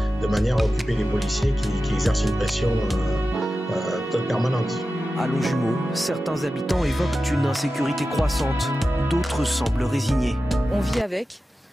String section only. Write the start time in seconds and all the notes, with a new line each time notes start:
Already playing: C#3 G#3 F#4
3.32 E3 A#3
6.71 C#3 B3 E4
10.09 C#3 D#3 A3